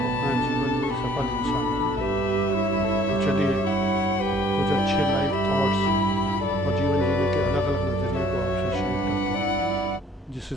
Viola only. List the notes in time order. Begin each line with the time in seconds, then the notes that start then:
Already playing: B3
0.35 D4
0.89 B3
1.45 D4
2.00 G4
2.55 E4
3.09 G4
3.65 E4
4.21 G4
4.77 E4
5.32 G4
5.86 E4
6.42 A4
6.99 F#4
7.59 A4
8.17 F#4
8.75 D4
9.36 E4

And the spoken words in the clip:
अपना जीवन में एक सफल इंसान बने। तो चलिए, कुछ अच्छे लाइफ थॉट्स और जीवन जीने के अलग अलग नज़रिए को आपसे शेयर करते हैं, जिससे